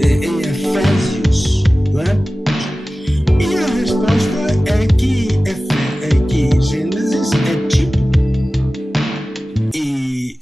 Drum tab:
HH |xxxxxxxxxxxxxxxx|xxxxxxxxxxxxxxxx|xxxxxxxxxxxxxxxx|
SD |----o-------o---|----o-------o---|----o-------o---|
BD |o-----ooo-------|o------oo-----o-|o-----ooo-------|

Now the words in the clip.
em Efésios, né? E a resposta é que, Efe, é que Gênesis é tipo. E